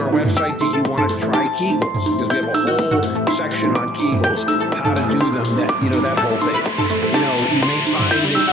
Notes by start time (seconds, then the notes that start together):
Already playing: A2 D3 E3 G3 B3 E4
0.12 high conga
0.25 mid tom
0.37 A2 E3 G3 C4 E4 G4 E6, kick, closed hi-hat, riser, cabasa
0.49 A3, closed hi-hat
0.60 A3 C6, open hi-hat, high conga, cabasa
0.73 A4, closed hi-hat, cabasa
0.85 A3, kick, closed hi-hat, cabasa
0.98 A4, closed hi-hat, mid tom, high conga
1.08 A3, open hi-hat, cabasa
1.22 A3, closed hi-hat, cabasa
1.33 G4 A5, kick, closed hi-hat, high conga, cabasa
1.46 closed hi-hat
1.57 open hi-hat, cabasa
1.70 closed hi-hat, high conga, cabasa
1.82 C6, kick, closed hi-hat, cabasa
1.94 closed hi-hat, mid tom
2.06 open hi-hat, high conga, cabasa
2.19 closed hi-hat, cabasa
2.30 E4 G6, kick, closed hi-hat, cabasa
2.43 A3, closed hi-hat
2.54 A3 E6, open hi-hat, high conga, cabasa
2.67 F#4, closed hi-hat, cabasa
2.79 A3, kick, closed hi-hat, cabasa
2.91 F#4, closed hi-hat, mid tom, high conga
3.03 A3, open hi-hat, cabasa
3.15 A3, closed hi-hat, cabasa
3.27 E4 C6, kick, closed hi-hat, high conga, cabasa
3.40 closed hi-hat
3.51 open hi-hat, cabasa
3.64 closed hi-hat, high conga, cabasa
3.75 D6, kick, closed hi-hat, cabasa
3.88 closed hi-hat
4.00 open hi-hat, high conga, cabasa
4.12 closed hi-hat, mid tom, cabasa
4.24 G4 G6, kick, closed hi-hat, cabasa
4.36 A3, closed hi-hat
4.48 A3 E6, open hi-hat, high conga, cabasa
4.60 A4, closed hi-hat, cabasa
4.72 A3, kick, closed hi-hat, cabasa
4.85 A4, closed hi-hat, mid tom, high conga
4.96 A3, open hi-hat, cabasa
5.09 A3, closed hi-hat, cabasa
5.20 G4 C6, kick, closed hi-hat, high conga, cabasa
5.33 closed hi-hat
5.45 open hi-hat, cabasa
5.57 closed hi-hat, high conga, cabasa
5.69 D6, kick, closed hi-hat, cabasa
5.81 closed hi-hat, mid tom
5.92 open hi-hat, high conga, cabasa
6.05 closed hi-hat, cabasa
6.17 A4 E6, kick, closed hi-hat, cabasa
6.30 A3, closed hi-hat
6.41 A3 C6, open hi-hat, high conga, cabasa
6.54 B4, closed hi-hat, cabasa
6.65 A3, kick, closed hi-hat, cabasa
6.78 A4, closed hi-hat, mid tom, high conga
6.90 A3, open hi-hat, cabasa
7.03 A3, closed hi-hat, cabasa
7.14 G4 A5, kick, closed hi-hat, high conga, cabasa
7.27 closed hi-hat
7.38 open hi-hat, cabasa
7.51 closed hi-hat, high conga, cabasa
7.63 C6, kick, closed hi-hat, cabasa
7.75 closed hi-hat
7.86 open hi-hat, high conga, cabasa
7.99 closed hi-hat, mid tom, cabasa
8.11 C3 E3 D4 E4 G6, kick, closed hi-hat, cabasa
8.23 G3, closed hi-hat
8.35 G3 E6, open hi-hat, high conga, cabasa
8.47 F#4, closed hi-hat, cabasa